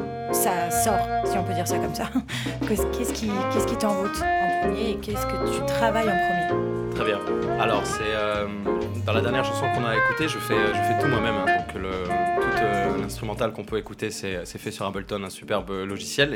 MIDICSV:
0, 0, Header, 1, 6, 480
1, 0, Start_track
1, 0, Tempo, 464396
1, 943, Time_signature, 4, 2, 24, 8
1, 13891, End_track
2, 0, Start_track
2, 0, Title_t, "Tenor saxophone"
2, 0, Program_c, 0, 66
2, 0, Note_on_c, 0, 58, 80
2, 2377, Note_off_c, 0, 58, 0
2, 3394, Note_on_c, 0, 60, 74
2, 3862, Note_on_c, 0, 61, 67
2, 3878, Note_off_c, 0, 60, 0
2, 4167, Note_off_c, 0, 61, 0
2, 4173, Note_on_c, 0, 63, 80
2, 4350, Note_on_c, 0, 65, 88
2, 4366, Note_off_c, 0, 63, 0
2, 4809, Note_off_c, 0, 65, 0
2, 5314, Note_on_c, 0, 60, 65
2, 5791, Note_on_c, 0, 61, 74
2, 5806, Note_off_c, 0, 60, 0
2, 6104, Note_on_c, 0, 63, 84
2, 6120, Note_off_c, 0, 61, 0
2, 6270, Note_on_c, 0, 65, 89
2, 6285, Note_off_c, 0, 63, 0
2, 6730, Note_off_c, 0, 65, 0
2, 7238, Note_on_c, 0, 63, 70
2, 7724, Note_on_c, 0, 65, 80
2, 7739, Note_off_c, 0, 63, 0
2, 8019, Note_on_c, 0, 67, 88
2, 8034, Note_off_c, 0, 65, 0
2, 8197, Note_on_c, 0, 68, 76
2, 8213, Note_off_c, 0, 67, 0
2, 8654, Note_off_c, 0, 68, 0
2, 9631, Note_on_c, 0, 61, 75
2, 9916, Note_off_c, 0, 61, 0
2, 9944, Note_on_c, 0, 65, 77
2, 10115, Note_on_c, 0, 68, 82
2, 10131, Note_off_c, 0, 65, 0
2, 10279, Note_on_c, 0, 72, 96
2, 10294, Note_off_c, 0, 68, 0
2, 10449, Note_on_c, 0, 70, 86
2, 10464, Note_off_c, 0, 72, 0
2, 10600, Note_on_c, 0, 68, 81
2, 10615, Note_off_c, 0, 70, 0
2, 10901, Note_off_c, 0, 68, 0
2, 10914, Note_on_c, 0, 67, 99
2, 11088, Note_on_c, 0, 65, 83
2, 11104, Note_off_c, 0, 67, 0
2, 11383, Note_off_c, 0, 65, 0
2, 11389, Note_on_c, 0, 63, 85
2, 11560, Note_on_c, 0, 61, 77
2, 11575, Note_off_c, 0, 63, 0
2, 11843, Note_off_c, 0, 61, 0
2, 11849, Note_on_c, 0, 65, 94
2, 11937, Note_off_c, 0, 65, 0
2, 12497, Note_on_c, 0, 65, 86
2, 12795, Note_on_c, 0, 67, 108
2, 12811, Note_off_c, 0, 65, 0
2, 12973, Note_on_c, 0, 65, 87
2, 12989, Note_off_c, 0, 67, 0
2, 13286, Note_off_c, 0, 65, 0
2, 13891, End_track
3, 0, Start_track
3, 0, Title_t, "Upright piano"
3, 0, Program_c, 1, 0
3, 295, Note_on_c, 1, 53, 60
3, 299, Note_on_c, 1, 58, 54
3, 302, Note_on_c, 1, 63, 59
3, 305, Note_on_c, 1, 68, 56
3, 312, Note_on_c, 1, 72, 64
3, 440, Note_off_c, 1, 53, 0
3, 442, Note_off_c, 1, 58, 0
3, 444, Note_off_c, 1, 63, 0
3, 445, Note_off_c, 1, 68, 0
3, 448, Note_off_c, 1, 72, 0
3, 1269, Note_on_c, 1, 55, 60
3, 1272, Note_on_c, 1, 65, 54
3, 1274, Note_on_c, 1, 60, 51
3, 1277, Note_on_c, 1, 73, 64
3, 1281, Note_on_c, 1, 70, 56
3, 1408, Note_off_c, 1, 55, 0
3, 1409, Note_off_c, 1, 65, 0
3, 1410, Note_off_c, 1, 60, 0
3, 1411, Note_off_c, 1, 73, 0
3, 1414, Note_off_c, 1, 70, 0
3, 1755, Note_on_c, 1, 53, 58
3, 1756, Note_on_c, 1, 63, 54
3, 1758, Note_on_c, 1, 58, 52
3, 1761, Note_on_c, 1, 68, 52
3, 1764, Note_on_c, 1, 73, 63
3, 1891, Note_off_c, 1, 53, 0
3, 1891, Note_off_c, 1, 63, 0
3, 1892, Note_off_c, 1, 58, 0
3, 1894, Note_off_c, 1, 68, 0
3, 1895, Note_off_c, 1, 73, 0
3, 2869, Note_on_c, 1, 55, 58
3, 2871, Note_on_c, 1, 60, 57
3, 2873, Note_on_c, 1, 65, 57
3, 2879, Note_on_c, 1, 70, 55
3, 2881, Note_on_c, 1, 73, 62
3, 3161, Note_off_c, 1, 55, 0
3, 3161, Note_off_c, 1, 60, 0
3, 3162, Note_off_c, 1, 65, 0
3, 3166, Note_off_c, 1, 70, 0
3, 3166, Note_off_c, 1, 73, 0
3, 3674, Note_on_c, 1, 55, 57
3, 3676, Note_on_c, 1, 60, 54
3, 3680, Note_on_c, 1, 65, 52
3, 3681, Note_on_c, 1, 70, 52
3, 3689, Note_on_c, 1, 73, 64
3, 3811, Note_off_c, 1, 55, 0
3, 3813, Note_off_c, 1, 60, 0
3, 3815, Note_off_c, 1, 65, 0
3, 3815, Note_off_c, 1, 70, 0
3, 3819, Note_off_c, 1, 73, 0
3, 4785, Note_on_c, 1, 56, 61
3, 4789, Note_on_c, 1, 61, 58
3, 4796, Note_on_c, 1, 67, 52
3, 4797, Note_on_c, 1, 75, 71
3, 4798, Note_on_c, 1, 72, 57
3, 5080, Note_off_c, 1, 56, 0
3, 5082, Note_off_c, 1, 61, 0
3, 5085, Note_off_c, 1, 67, 0
3, 5086, Note_off_c, 1, 72, 0
3, 5086, Note_off_c, 1, 75, 0
3, 5585, Note_on_c, 1, 58, 54
3, 5588, Note_on_c, 1, 53, 56
3, 5594, Note_on_c, 1, 63, 56
3, 5596, Note_on_c, 1, 68, 55
3, 5598, Note_on_c, 1, 73, 65
3, 5728, Note_off_c, 1, 58, 0
3, 5730, Note_off_c, 1, 53, 0
3, 5733, Note_off_c, 1, 63, 0
3, 5734, Note_off_c, 1, 68, 0
3, 5735, Note_off_c, 1, 73, 0
3, 6712, Note_on_c, 1, 53, 67
3, 6715, Note_on_c, 1, 58, 59
3, 6722, Note_on_c, 1, 63, 55
3, 6724, Note_on_c, 1, 68, 56
3, 6726, Note_on_c, 1, 72, 73
3, 7452, Note_off_c, 1, 53, 0
3, 7454, Note_off_c, 1, 58, 0
3, 7457, Note_off_c, 1, 63, 0
3, 7458, Note_off_c, 1, 68, 0
3, 7459, Note_off_c, 1, 72, 0
3, 7511, Note_on_c, 1, 53, 59
3, 7515, Note_on_c, 1, 58, 58
3, 7515, Note_on_c, 1, 63, 57
3, 7520, Note_on_c, 1, 70, 73
3, 7523, Note_on_c, 1, 68, 57
3, 8117, Note_off_c, 1, 53, 0
3, 8119, Note_off_c, 1, 58, 0
3, 8119, Note_off_c, 1, 63, 0
3, 8121, Note_off_c, 1, 70, 0
3, 8123, Note_off_c, 1, 68, 0
3, 8946, Note_on_c, 1, 53, 65
3, 8951, Note_on_c, 1, 63, 64
3, 8952, Note_on_c, 1, 58, 65
3, 8958, Note_on_c, 1, 68, 65
3, 8960, Note_on_c, 1, 72, 76
3, 9090, Note_off_c, 1, 53, 0
3, 9093, Note_off_c, 1, 58, 0
3, 9093, Note_off_c, 1, 63, 0
3, 9096, Note_off_c, 1, 68, 0
3, 9097, Note_off_c, 1, 72, 0
3, 9446, Note_on_c, 1, 56, 53
3, 9447, Note_on_c, 1, 51, 61
3, 9451, Note_on_c, 1, 61, 51
3, 9454, Note_on_c, 1, 67, 53
3, 9457, Note_on_c, 1, 70, 64
3, 9580, Note_off_c, 1, 51, 0
3, 9580, Note_off_c, 1, 56, 0
3, 9583, Note_off_c, 1, 61, 0
3, 9584, Note_off_c, 1, 67, 0
3, 9585, Note_off_c, 1, 70, 0
3, 10867, Note_on_c, 1, 53, 72
3, 10869, Note_on_c, 1, 58, 67
3, 10870, Note_on_c, 1, 63, 64
3, 10870, Note_on_c, 1, 68, 61
3, 10880, Note_on_c, 1, 72, 81
3, 11011, Note_off_c, 1, 53, 0
3, 11011, Note_off_c, 1, 58, 0
3, 11012, Note_off_c, 1, 63, 0
3, 11012, Note_off_c, 1, 68, 0
3, 11017, Note_off_c, 1, 72, 0
3, 11345, Note_on_c, 1, 55, 59
3, 11345, Note_on_c, 1, 60, 55
3, 11349, Note_on_c, 1, 65, 57
3, 11356, Note_on_c, 1, 70, 55
3, 11357, Note_on_c, 1, 73, 66
3, 11489, Note_off_c, 1, 55, 0
3, 11489, Note_off_c, 1, 60, 0
3, 11491, Note_off_c, 1, 65, 0
3, 11495, Note_off_c, 1, 70, 0
3, 11495, Note_off_c, 1, 73, 0
3, 12782, Note_on_c, 1, 55, 72
3, 12785, Note_on_c, 1, 65, 65
3, 12786, Note_on_c, 1, 60, 62
3, 12787, Note_on_c, 1, 70, 64
3, 12789, Note_on_c, 1, 73, 76
3, 12927, Note_off_c, 1, 55, 0
3, 12928, Note_off_c, 1, 65, 0
3, 12929, Note_off_c, 1, 60, 0
3, 12929, Note_off_c, 1, 70, 0
3, 12930, Note_off_c, 1, 73, 0
3, 13260, Note_on_c, 1, 51, 64
3, 13266, Note_on_c, 1, 61, 60
3, 13267, Note_on_c, 1, 56, 57
3, 13273, Note_on_c, 1, 67, 56
3, 13278, Note_on_c, 1, 70, 70
3, 13405, Note_off_c, 1, 51, 0
3, 13408, Note_off_c, 1, 61, 0
3, 13409, Note_off_c, 1, 56, 0
3, 13412, Note_off_c, 1, 67, 0
3, 13414, Note_off_c, 1, 70, 0
3, 13891, End_track
4, 0, Start_track
4, 0, Title_t, "Upright bass"
4, 0, Program_c, 2, 32
4, 0, Note_on_c, 2, 29, 79
4, 572, Note_off_c, 2, 29, 0
4, 609, Note_on_c, 2, 34, 52
4, 745, Note_off_c, 2, 34, 0
4, 751, Note_on_c, 2, 32, 69
4, 910, Note_off_c, 2, 32, 0
4, 917, Note_on_c, 2, 34, 75
4, 1376, Note_off_c, 2, 34, 0
4, 1405, Note_on_c, 2, 32, 72
4, 1860, Note_off_c, 2, 32, 0
4, 1887, Note_on_c, 2, 37, 76
4, 2342, Note_off_c, 2, 37, 0
4, 2372, Note_on_c, 2, 35, 64
4, 2824, Note_off_c, 2, 35, 0
4, 2857, Note_on_c, 2, 37, 76
4, 3321, Note_off_c, 2, 37, 0
4, 3327, Note_on_c, 2, 44, 76
4, 3797, Note_off_c, 2, 44, 0
4, 3803, Note_on_c, 2, 41, 76
4, 4117, Note_off_c, 2, 41, 0
4, 4292, Note_on_c, 2, 39, 76
4, 4765, Note_off_c, 2, 39, 0
4, 4773, Note_on_c, 2, 37, 83
4, 5246, Note_off_c, 2, 37, 0
4, 5257, Note_on_c, 2, 34, 81
4, 5728, Note_off_c, 2, 34, 0
4, 5739, Note_on_c, 2, 36, 76
4, 6210, Note_off_c, 2, 36, 0
4, 6228, Note_on_c, 2, 37, 84
4, 6694, Note_off_c, 2, 37, 0
4, 6701, Note_on_c, 2, 34, 79
4, 7171, Note_off_c, 2, 34, 0
4, 7191, Note_on_c, 2, 41, 83
4, 7656, Note_off_c, 2, 41, 0
4, 7670, Note_on_c, 2, 36, 75
4, 8136, Note_off_c, 2, 36, 0
4, 8150, Note_on_c, 2, 39, 82
4, 8453, Note_off_c, 2, 39, 0
4, 8624, Note_on_c, 2, 41, 78
4, 9089, Note_off_c, 2, 41, 0
4, 9096, Note_on_c, 2, 43, 78
4, 9569, Note_off_c, 2, 43, 0
4, 9591, Note_on_c, 2, 44, 80
4, 10052, Note_off_c, 2, 44, 0
4, 10058, Note_on_c, 2, 48, 80
4, 10524, Note_off_c, 2, 48, 0
4, 10530, Note_on_c, 2, 46, 75
4, 11005, Note_off_c, 2, 46, 0
4, 11016, Note_on_c, 2, 44, 81
4, 11488, Note_off_c, 2, 44, 0
4, 11495, Note_on_c, 2, 41, 70
4, 11963, Note_off_c, 2, 41, 0
4, 11969, Note_on_c, 2, 39, 84
4, 12444, Note_off_c, 2, 39, 0
4, 12457, Note_on_c, 2, 37, 80
4, 12928, Note_off_c, 2, 37, 0
4, 12934, Note_on_c, 2, 36, 80
4, 13397, Note_off_c, 2, 36, 0
4, 13403, Note_on_c, 2, 34, 79
4, 13880, Note_off_c, 2, 34, 0
4, 13891, End_track
5, 0, Start_track
5, 0, Title_t, "Muted upright bass strokes"
5, 4129, Note_on_c, 9, 29, 35
5, 4232, Note_off_c, 9, 29, 0
5, 8477, Note_on_c, 9, 29, 40
5, 8580, Note_off_c, 9, 29, 0
5, 13891, End_track
6, 0, Start_track
6, 0, Title_t, "Drums"
6, 457, Note_on_c, 9, 42, 45
6, 560, Note_off_c, 9, 42, 0
6, 782, Note_on_c, 9, 46, 33
6, 783, Note_on_c, 9, 36, 48
6, 886, Note_off_c, 9, 36, 0
6, 886, Note_off_c, 9, 46, 0
6, 933, Note_on_c, 9, 46, 40
6, 1036, Note_off_c, 9, 46, 0
6, 1414, Note_on_c, 9, 42, 45
6, 1517, Note_off_c, 9, 42, 0
6, 1749, Note_on_c, 9, 38, 34
6, 1852, Note_off_c, 9, 38, 0
6, 1891, Note_on_c, 9, 46, 40
6, 1994, Note_off_c, 9, 46, 0
6, 2541, Note_on_c, 9, 38, 50
6, 2645, Note_off_c, 9, 38, 0
6, 2701, Note_on_c, 9, 38, 70
6, 2804, Note_off_c, 9, 38, 0
6, 2858, Note_on_c, 9, 36, 65
6, 2859, Note_on_c, 9, 49, 64
6, 2962, Note_off_c, 9, 36, 0
6, 2962, Note_off_c, 9, 49, 0
6, 3187, Note_on_c, 9, 38, 58
6, 3290, Note_off_c, 9, 38, 0
6, 3333, Note_on_c, 9, 44, 48
6, 3333, Note_on_c, 9, 51, 60
6, 3436, Note_off_c, 9, 44, 0
6, 3436, Note_off_c, 9, 51, 0
6, 3496, Note_on_c, 9, 38, 27
6, 3600, Note_off_c, 9, 38, 0
6, 3659, Note_on_c, 9, 51, 42
6, 3661, Note_on_c, 9, 38, 40
6, 3763, Note_off_c, 9, 51, 0
6, 3764, Note_off_c, 9, 38, 0
6, 3820, Note_on_c, 9, 51, 48
6, 3924, Note_off_c, 9, 51, 0
6, 4300, Note_on_c, 9, 44, 46
6, 4300, Note_on_c, 9, 51, 54
6, 4403, Note_off_c, 9, 44, 0
6, 4403, Note_off_c, 9, 51, 0
6, 4631, Note_on_c, 9, 38, 31
6, 4734, Note_off_c, 9, 38, 0
6, 4777, Note_on_c, 9, 51, 51
6, 4881, Note_off_c, 9, 51, 0
6, 5267, Note_on_c, 9, 44, 47
6, 5267, Note_on_c, 9, 51, 58
6, 5371, Note_off_c, 9, 44, 0
6, 5371, Note_off_c, 9, 51, 0
6, 5747, Note_on_c, 9, 51, 49
6, 5850, Note_off_c, 9, 51, 0
6, 6223, Note_on_c, 9, 44, 46
6, 6223, Note_on_c, 9, 51, 61
6, 6327, Note_off_c, 9, 44, 0
6, 6327, Note_off_c, 9, 51, 0
6, 6553, Note_on_c, 9, 51, 40
6, 6656, Note_off_c, 9, 51, 0
6, 6703, Note_on_c, 9, 51, 51
6, 6806, Note_off_c, 9, 51, 0
6, 7188, Note_on_c, 9, 44, 56
6, 7188, Note_on_c, 9, 51, 56
6, 7292, Note_off_c, 9, 44, 0
6, 7292, Note_off_c, 9, 51, 0
6, 7510, Note_on_c, 9, 51, 42
6, 7613, Note_off_c, 9, 51, 0
6, 7670, Note_on_c, 9, 51, 61
6, 7773, Note_off_c, 9, 51, 0
6, 7989, Note_on_c, 9, 51, 44
6, 7992, Note_on_c, 9, 38, 53
6, 8093, Note_off_c, 9, 51, 0
6, 8096, Note_off_c, 9, 38, 0
6, 8144, Note_on_c, 9, 44, 50
6, 8144, Note_on_c, 9, 51, 62
6, 8247, Note_off_c, 9, 44, 0
6, 8247, Note_off_c, 9, 51, 0
6, 8468, Note_on_c, 9, 51, 41
6, 8572, Note_off_c, 9, 51, 0
6, 8626, Note_on_c, 9, 51, 61
6, 8729, Note_off_c, 9, 51, 0
6, 9108, Note_on_c, 9, 44, 56
6, 9108, Note_on_c, 9, 51, 63
6, 9211, Note_off_c, 9, 44, 0
6, 9211, Note_off_c, 9, 51, 0
6, 9433, Note_on_c, 9, 51, 42
6, 9537, Note_off_c, 9, 51, 0
6, 9587, Note_on_c, 9, 51, 57
6, 9690, Note_off_c, 9, 51, 0
6, 10068, Note_on_c, 9, 44, 58
6, 10068, Note_on_c, 9, 51, 55
6, 10171, Note_off_c, 9, 44, 0
6, 10171, Note_off_c, 9, 51, 0
6, 10550, Note_on_c, 9, 51, 55
6, 10654, Note_off_c, 9, 51, 0
6, 11020, Note_on_c, 9, 44, 58
6, 11020, Note_on_c, 9, 51, 63
6, 11123, Note_off_c, 9, 44, 0
6, 11123, Note_off_c, 9, 51, 0
6, 11349, Note_on_c, 9, 51, 41
6, 11452, Note_off_c, 9, 51, 0
6, 11504, Note_on_c, 9, 51, 59
6, 11607, Note_off_c, 9, 51, 0
6, 11972, Note_on_c, 9, 44, 47
6, 11972, Note_on_c, 9, 51, 61
6, 12075, Note_off_c, 9, 44, 0
6, 12075, Note_off_c, 9, 51, 0
6, 12304, Note_on_c, 9, 38, 31
6, 12408, Note_off_c, 9, 38, 0
6, 12455, Note_on_c, 9, 51, 63
6, 12558, Note_off_c, 9, 51, 0
6, 12934, Note_on_c, 9, 44, 59
6, 12934, Note_on_c, 9, 51, 62
6, 13037, Note_off_c, 9, 44, 0
6, 13037, Note_off_c, 9, 51, 0
6, 13264, Note_on_c, 9, 51, 41
6, 13367, Note_off_c, 9, 51, 0
6, 13416, Note_on_c, 9, 51, 57
6, 13519, Note_off_c, 9, 51, 0
6, 13891, End_track
0, 0, End_of_file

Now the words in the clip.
ça sort, si on peut dire ça comme ça Qu'est-ce qui, qu'est-ce qui t'envoûte en premier et qu'est-ce que tu travailles en premier? Très bien. Alors, c'est euh, dans la dernière chanson qu'on a écoutée, je fais, je fais tout moi-même. hein. donc, le, tout euh, l'instrumental qu'on peut écouter, c'est c'est fait sur Ableton, un superbe logiciel.